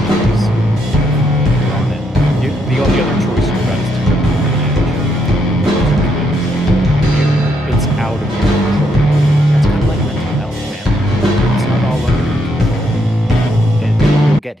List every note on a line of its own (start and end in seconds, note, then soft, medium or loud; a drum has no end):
0.00 0.20 E1 loud
0.00 0.23 E2 loud
0.06 snare loud
0.06 open hi-hat medium
0.24 0.72 A1 loud
0.24 0.75 A2 loud
0.24 kick loud
0.76 0.93 B0 medium
0.76 0.93 B1 medium
0.76 open hi-hat medium
0.93 1.42 D1 medium
0.93 1.44 D2 loud
0.93 kick loud
1.45 1.78 B0 medium
1.45 1.80 B1 loud
1.45 kick loud
1.45 open hi-hat medium
1.80 2.13 B0 medium
1.80 2.08 B1 medium
2.15 2.31 D1 loud
2.15 2.31 D2 loud
2.15 kick loud
2.15 open hi-hat medium
2.32 2.65 B0 medium
2.32 2.60 B1 medium
2.67 2.83 B0 medium
2.67 2.84 B1 medium
2.67 snare soft
2.85 3.17 E1 loud
2.85 3.18 E2 loud
2.85 kick loud
2.85 snare loud
2.85 open hi-hat medium
3.19 3.35 B0 medium
3.19 3.36 B1 medium
3.37 4.02 B0 loud
3.37 4.05 B1 medium
3.37 kick loud
3.54 open hi-hat medium
4.06 4.22 F1 loud
4.06 4.23 F2 loud
4.06 kick loud
4.23 4.40 E1 loud
4.23 4.40 E2 loud
4.23 kick loud
4.23 open hi-hat medium
4.41 4.73 D1 loud
4.41 4.75 D2 loud
4.76 5.24 E1 loud
4.76 5.27 E2 loud
4.76 kick loud
4.93 open hi-hat medium
5.28 5.60 F1 medium
5.28 5.62 F2 loud
5.28 kick loud
5.63 5.79 E1 loud
5.63 5.80 E2 loud
5.63 snare loud
5.63 open hi-hat medium
5.80 5.97 D1 medium
5.80 5.97 D2 loud
5.80 kick loud
5.97 6.30 E1 medium
5.97 6.31 E2 loud
5.97 kick loud
6.32 6.65 F1 loud
6.32 6.66 F2 loud
6.32 open hi-hat medium
6.67 6.83 F#1 loud
6.67 6.84 F#2 loud
6.67 kick loud
6.85 7.01 D1 medium
6.85 7.01 D2 loud
6.85 kick loud
7.02 7.35 D1 medium
7.02 7.36 D2 loud
7.02 kick loud
7.02 crash loud
7.38 7.70 D1 medium
7.38 7.65 D2 medium
7.72 7.88 E1 loud
7.72 7.88 E2 loud
7.72 kick loud
7.72 open hi-hat medium
7.90 8.22 D1 medium
7.90 8.18 D2 medium
8.24 8.40 D1 medium
8.24 8.42 D2 medium
8.24 snare soft
8.41 8.74 G1 loud
8.41 8.76 G2 loud
8.41 kick loud
8.41 snare loud
8.41 open hi-hat medium
8.76 8.93 D1 medium
8.76 8.94 D2 medium
8.94 9.60 D1 loud
8.94 9.63 D2 medium
8.94 kick loud
9.12 open hi-hat medium
9.64 9.80 G1 loud
9.64 9.80 G2 loud
9.64 kick loud
9.81 9.97 D1 medium
9.81 9.97 D2 medium
9.81 kick medium
9.81 open hi-hat medium
9.98 10.14 D1 medium
9.98 10.15 D2 medium
10.16 10.32 E1 loud
10.16 10.32 E2 loud
10.33 10.66 D1 medium
10.33 10.61 D2 medium
10.51 open hi-hat medium
10.85 11.34 G1 loud
10.85 11.37 G2 loud
10.85 kick loud
11.06 snare soft
11.20 snare loud
11.20 open hi-hat medium
11.37 11.87 B0 loud
11.37 11.89 B1 loud
11.37 kick loud
11.90 12.06 D1 medium
11.90 12.08 D2 medium
11.90 open hi-hat medium
12.08 12.56 E1 loud
12.08 12.59 E2 loud
12.08 kick loud
12.60 12.92 A1 loud
12.60 12.94 A2 loud
12.60 kick loud
12.60 open hi-hat medium
12.95 13.27 A1 medium
12.95 13.23 A2 medium
13.30 13.46 B1 loud
13.30 13.46 B2 loud
13.30 kick loud
13.30 open hi-hat medium
13.48 13.80 A1 medium
13.48 13.75 A2 medium
13.82 13.98 A1 medium
13.82 14.00 A2 medium
14.00 14.32 D2 loud
14.00 14.34 D3 loud
14.00 kick loud
14.00 snare loud
14.00 open hi-hat medium
14.35 14.39 A1 medium
14.35 14.39 A2 medium